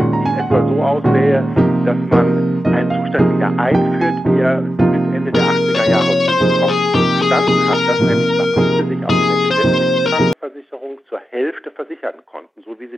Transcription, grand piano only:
0.00 0.42 A#2 medium
0.00 0.42 D#3 medium
0.00 0.42 G#3 medium
0.00 0.42 C#4 medium
0.00 0.42 F#4 medium
0.00 0.12 F#5 medium
0.13 0.25 A#5 medium
0.25 0.38 G#5 loud
0.40 0.52 F#5 medium
0.50 0.95 A#2 medium
0.50 0.95 D#3 medium
0.50 0.95 G#3 medium
0.50 0.96 C#4 medium
0.50 0.95 G#4 medium
0.50 0.67 F5 medium
1.04 1.49 A#2 medium
1.04 1.49 D#3 medium
1.04 1.49 G#3 medium
1.04 1.49 C#4 medium
1.04 1.50 F#4 loud
1.56 2.02 C3 loud
1.56 2.02 F3 medium
1.56 2.02 A#3 medium
1.56 2.02 D#4 medium
1.56 2.02 G4 loud
2.11 2.56 C3 loud
2.11 2.56 F3 medium
2.11 2.56 A#3 medium
2.11 2.56 D#4 medium
2.11 2.56 A#4 loud
2.65 3.09 C3 medium
2.65 3.10 F3 medium
2.65 3.10 A#3 medium
2.65 3.10 D#4 medium
2.65 3.10 A#4 medium
2.65 2.91 D#5 medium
2.90 3.67 F5 medium
3.18 3.63 C3 medium
3.18 3.63 F3 medium
3.18 3.63 A#3 medium
3.18 3.63 D#4 medium
3.18 3.63 G#4 loud
3.71 4.16 C3 medium
3.71 4.16 F3 medium
3.71 4.16 A#3 medium
3.71 4.16 D#4 medium
3.71 4.17 G4 medium
3.75 3.99 G5 loud
4.01 4.17 G#5 loud
4.25 4.70 C3 medium
4.25 4.70 F3 medium
4.25 4.70 A#3 medium
4.25 4.71 D#4 medium
4.25 4.71 G4 medium
4.79 5.24 C3 medium
4.79 5.24 F3 medium
4.79 5.24 A#3 medium
4.79 5.24 D#4 medium
4.79 5.24 F4 loud
5.32 5.77 C3 medium
5.32 5.78 F3 medium
5.32 5.78 A#3 medium
5.32 5.78 D#4 medium
5.32 5.78 G#4 medium
5.86 6.31 C3 medium
5.86 6.31 F3 medium
5.86 6.31 A#3 medium
5.86 6.32 D#4 medium
5.86 6.32 F4 medium
6.40 6.85 C3 medium
6.40 6.85 F3 medium
6.40 6.86 A#3 medium
6.40 6.86 D#4 medium
6.40 6.85 G#4 medium
6.94 7.39 C3 medium
6.94 7.39 F3 medium
6.94 7.39 A#3 medium
6.94 7.39 D#4 medium
6.94 7.39 A#4 medium
7.47 7.92 C3 medium
7.47 7.93 F3 medium
7.47 7.93 A#3 medium
7.47 7.93 D#4 medium
7.47 7.93 G#4 medium
8.00 8.46 C3 medium
8.00 8.46 F3 medium
8.00 8.46 A#3 medium
8.00 8.46 D#4 medium
8.00 8.47 G4 medium
8.56 9.01 C3 medium
8.56 9.01 F3 medium
8.56 9.01 A#3 medium
8.56 9.01 D#4 medium
8.56 9.01 G#4 medium
9.09 9.54 C3 medium
9.09 9.54 F3 medium
9.09 9.54 A#3 medium
9.09 9.54 D#4 medium
9.09 9.55 G#4 medium
9.64 10.08 C3 medium
9.64 10.08 F3 medium
9.64 10.08 A#3 medium
9.64 10.09 D#4 medium
9.64 10.09 G4 medium
10.18 10.33 C3 medium
10.18 10.33 F3 medium
10.18 10.33 A#3 medium
10.18 10.33 D#4 medium
10.18 10.33 G#4 medium

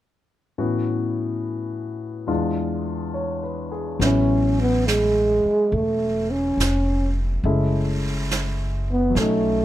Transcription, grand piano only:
0.58 2.29 A2 soft
0.58 2.26 E3 soft
0.58 2.29 B3 soft
0.58 2.29 C#4 soft
0.58 2.29 F#4 soft
2.27 3.99 E2 soft
2.27 3.99 E3 soft
2.27 3.99 G#3 soft
2.27 3.99 D4 soft
2.27 3.99 F4 soft
3.14 3.69 C#5 soft
3.43 3.88 B4 soft
3.72 4.16 G#4 soft
3.99 7.44 F#3 soft
3.99 7.44 B3 soft
3.99 7.44 C#4 soft
4.03 7.44 E4 soft
7.45 9.16 G#3 soft
7.45 9.13 A3 soft
7.45 9.16 C#4 soft
7.45 9.16 E4 soft
9.10 9.65 F#3 soft
9.15 9.65 A3 soft
9.15 9.65 C#4 soft
9.21 9.65 D#4 soft

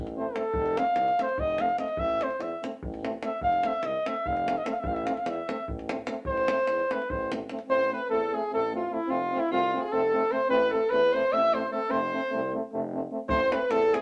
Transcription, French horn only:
0.17 0.25 C4 medium
0.36 0.43 C4 medium
0.77 0.85 C4 medium
1.19 1.27 C4 medium
1.59 1.67 C4 medium
1.79 1.86 C4 medium
2.21 2.28 C4 medium
2.63 2.71 C4 medium
3.04 3.11 C4 medium
3.23 3.30 C4 medium
3.64 3.72 C4 medium
4.06 4.14 C4 medium
4.48 4.55 C4 medium
4.65 4.72 C4 medium
5.07 5.15 C4 medium
5.49 5.57 C4 medium
5.89 5.97 C4 medium
6.08 6.16 C4 medium
6.49 6.57 C4 medium
6.92 6.99 C4 medium
7.32 7.40 C4 medium
7.50 7.58 C4 medium
7.69 7.78 C4 medium
7.92 8.00 C4 medium
8.11 8.20 C4 medium
8.33 8.40 C4 medium
8.52 8.60 C4 medium
8.73 8.80 C4 medium
8.90 8.98 C4 medium
9.08 9.18 C4 medium
9.33 9.40 C4 medium
9.51 9.61 C4 medium
9.74 9.82 C4 medium
9.93 10.01 C4 medium
10.14 10.21 C4 medium
10.31 10.39 C4 medium
10.49 10.58 C4 medium
10.72 10.80 C4 medium
10.92 11.01 C4 medium
11.15 11.22 C4 medium
11.34 11.42 C4 medium
11.55 11.62 C4 medium
11.73 11.80 C4 medium
11.90 11.99 C4 medium
12.14 12.21 C4 medium
12.32 12.41 C4 medium
12.55 12.63 C4 medium
12.74 12.82 C4 medium
12.94 13.01 C4 medium
13.12 13.19 C4 medium
13.29 13.39 C4 medium
13.53 13.60 C4 medium
13.71 13.80 C4 medium
13.94 14.01 C4 medium

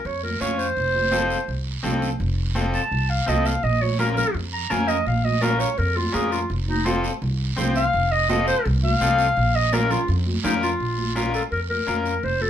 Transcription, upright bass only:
0.05 0.34 F2 loud
0.41 0.70 F2 medium
0.77 1.34 F1 loud
1.48 1.77 C2 medium
1.84 2.13 C2 medium
2.20 2.77 F1 loud
2.91 3.20 C2 loud
3.28 3.56 C2 medium
3.63 4.21 A#1 loud
4.35 4.63 F2 medium
4.71 5.00 F2 medium
5.06 5.64 A#1 medium
5.78 6.07 F2 loud
6.14 6.43 F2 loud
6.50 7.07 F1 loud
7.22 7.51 C2 loud
7.58 7.87 C2 medium
7.94 8.51 F1 loud
8.66 8.94 C2 loud
9.01 9.30 C2 medium
9.37 9.94 A#1 loud
10.08 10.37 F2 loud
10.45 10.73 F2 loud
10.80 11.38 A#1 medium
11.52 11.81 F2 medium
11.88 12.17 F2 medium
12.23 12.49 F1 medium

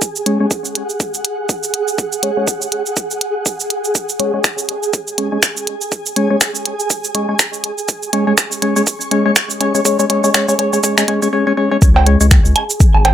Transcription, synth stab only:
0.26 0.38 G#3 medium
0.26 0.38 C#4 medium
0.26 0.38 C#5 loud
0.40 0.46 G#3 loud
0.40 0.46 C#4 medium
0.40 0.46 C#5 loud
2.23 2.31 G#3 medium
2.23 2.31 C#4 medium
2.23 2.31 C#5 medium
2.37 2.46 G#3 medium
2.37 2.46 C#4 medium
2.37 2.46 C#5 medium
4.20 4.32 G#3 medium
4.20 4.32 C#4 medium
4.20 4.32 C#5 medium
4.34 4.40 G#3 medium
4.34 4.40 C#4 medium
4.34 4.40 C#5 loud
5.18 5.30 G#3 medium
5.18 5.30 C#4 medium
5.18 5.30 C#5 medium
5.32 5.38 G#3 medium
5.32 5.38 C#4 medium
5.32 5.38 C#5 loud
6.16 6.28 G#3 medium
6.16 6.28 C#4 medium
6.16 6.28 C#5 medium
6.30 6.36 G#3 medium
6.30 6.36 C#4 medium
6.30 6.36 C#5 loud
7.15 7.27 G#3 medium
7.15 7.27 C#4 medium
7.15 7.27 C#5 medium
7.29 7.35 G#3 medium
7.29 7.35 C#4 medium
7.29 7.35 C#5 loud
8.13 8.25 G#3 medium
8.13 8.25 C#4 medium
8.13 8.25 C#5 loud
8.27 8.33 G#3 loud
8.27 8.33 C#4 medium
8.27 8.33 C#5 loud
8.62 8.74 G#3 medium
8.62 8.74 C#4 medium
8.62 8.74 C#5 medium
8.76 8.82 G#3 loud
8.76 8.82 C#4 medium
8.76 8.82 C#5 loud
9.11 9.23 G#3 medium
9.11 9.23 C#4 medium
9.11 9.23 C#5 medium
9.26 9.31 G#3 loud
9.26 9.31 C#4 medium
9.26 9.31 C#5 loud
9.61 9.73 G#3 medium
9.61 9.73 C#4 medium
9.61 9.73 C#5 loud
9.75 9.81 G#3 loud
9.75 9.81 C#4 medium
9.75 9.81 C#5 loud
9.85 9.97 G#3 medium
9.85 9.97 C#4 medium
9.85 9.97 C#5 loud
9.99 10.05 G#3 loud
9.99 10.05 C#4 medium
9.99 10.05 C#5 loud
10.10 10.22 G#3 medium
10.10 10.22 C#4 medium
10.10 10.22 C#5 loud
10.24 10.30 G#3 loud
10.24 10.30 C#4 medium
10.24 10.30 C#5 loud
10.34 10.46 G#3 medium
10.34 10.46 C#4 medium
10.34 10.46 C#5 loud
10.48 10.54 G#3 loud
10.48 10.54 C#4 medium
10.48 10.54 C#5 loud
10.59 10.71 G#3 medium
10.59 10.71 C#4 medium
10.59 10.71 C#5 loud
10.73 10.79 G#3 loud
10.73 10.79 C#4 medium
10.73 10.79 C#5 loud
10.84 10.96 G#3 medium
10.84 10.96 C#4 medium
10.84 10.96 C#5 loud
10.98 11.04 G#3 loud
10.98 11.04 C#4 medium
10.98 11.04 C#5 loud
11.08 11.20 G#3 medium
11.08 11.20 C#4 medium
11.08 11.20 C#5 loud
11.22 11.28 G#3 loud
11.22 11.28 C#4 medium
11.22 11.28 C#5 loud
11.33 11.45 G#3 medium
11.33 11.45 C#4 medium
11.33 11.45 C#5 loud
11.47 11.53 G#3 loud
11.47 11.53 C#4 medium
11.47 11.53 C#5 loud
11.57 11.69 G#3 medium
11.57 11.69 C#4 medium
11.57 11.69 C#5 loud
11.71 11.77 G#3 loud
11.71 11.77 C#4 loud
11.71 11.77 C#5 loud
12.06 12.19 G#3 medium
12.06 12.19 C#4 medium
12.06 12.19 C#5 medium
12.21 12.27 G#3 loud
12.21 12.27 C#4 medium
12.21 12.27 C#5 loud

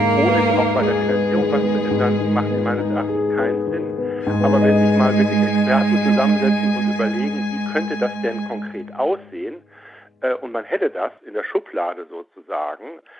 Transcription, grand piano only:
0.00 1.88 G#2 soft
0.00 0.42 D#3 soft
0.27 0.70 B3 soft
0.52 0.97 D#4 soft
0.81 1.25 G#4 soft
1.08 1.53 B3 soft
1.36 1.81 D#3 soft
1.63 2.09 B3 soft
1.91 4.22 G#2 soft
2.20 2.67 D#3 soft
2.50 2.97 B3 soft
2.78 3.26 D#4 soft
3.08 3.56 G#4 soft
3.37 3.86 B3 soft
3.67 4.15 D#3 soft
3.98 4.27 B3 soft
4.27 8.41 G#2 medium
4.33 8.47 G#3 soft
4.40 8.54 B3 soft
4.47 8.61 D#4 soft
4.54 8.68 G#4 soft
4.62 8.76 D#5 soft

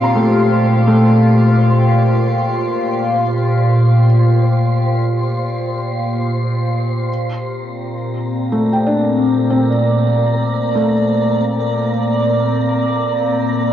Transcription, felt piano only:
0.00 1.04 C4 medium
0.00 7.11 D4 medium
0.00 3.20 A#5 soft
0.15 0.86 A3 medium
0.87 4.04 A3 medium
8.52 10.74 A3 medium
8.73 11.88 G5 soft
8.87 9.66 D4 medium
9.50 10.92 C4 medium
10.75 13.73 A3 medium

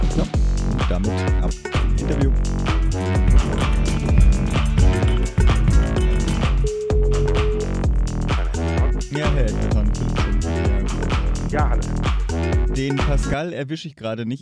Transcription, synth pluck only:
1.18 1.35 F#4 medium
1.65 1.82 F#4 medium
2.68 2.88 E4 medium
3.06 3.12 F#4 medium
3.15 3.24 F#4 medium
4.93 5.10 F#4 medium
5.40 5.57 F#4 medium
5.73 5.92 C#4 medium
5.96 6.05 F#4 medium
6.10 6.16 F#4 medium
8.68 8.85 F#4 medium
9.15 9.32 F#4 medium
10.18 10.38 E4 medium
10.56 10.62 F#4 medium
10.65 10.74 F#4 medium
12.43 12.60 F#4 medium
12.90 13.07 F#4 medium
13.23 13.34 C#4 medium

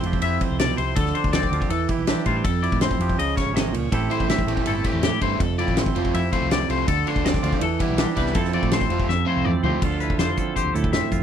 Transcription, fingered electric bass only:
0.03 0.19 F1 medium
0.21 0.37 F2 loud
0.50 0.74 C2 medium
0.78 0.93 C2 medium
0.96 1.12 D2 medium
1.24 1.47 D2 medium
1.51 1.59 D2 medium
1.69 1.85 E2 loud
1.97 2.13 B1 medium
2.26 2.41 A2 medium
2.44 2.67 F2 medium
2.72 2.95 A2 medium
2.99 3.15 F2 medium
3.18 3.33 C#2 medium
3.45 3.73 G#1 medium
3.72 3.88 C#2 medium
3.92 4.08 A1 medium
4.20 4.43 A1 medium
4.46 4.54 A1 medium
4.65 4.81 G1 medium
4.93 5.09 E2 medium
5.21 5.37 G1 medium
5.39 5.62 F1 medium
5.68 5.90 A1 medium
5.95 6.11 F1 medium
6.14 6.29 F2 loud
6.41 6.64 C2 medium
6.69 6.84 C2 medium
6.88 7.03 D2 medium
7.16 7.38 D2 medium
7.43 7.51 D2 medium
7.61 7.76 E2 loud
7.89 8.04 B1 medium
8.17 8.32 C2 medium
8.35 8.58 F2 medium
8.63 8.86 A2 medium
8.89 9.05 F2 medium
9.08 9.24 F2 loud
9.36 9.44 C2 medium
9.45 9.62 E2 medium
9.64 9.81 D2 medium
9.81 10.13 D2 medium
10.18 10.34 F2 medium
10.65 10.73 D2 medium
10.74 10.92 D2 medium
10.92 11.00 F2 medium
11.12 11.22 F2 medium

